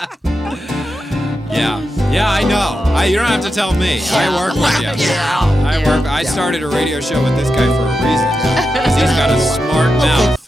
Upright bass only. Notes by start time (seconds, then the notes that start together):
0.24 D2
1.10 A1
1.97 G1
2.83 D2
3.70 D2
4.55 A1
5.41 G1
6.27 D2
7.13 C2
7.57 B1
7.99 A1
8.43 G1
8.86 F#1
9.72 B1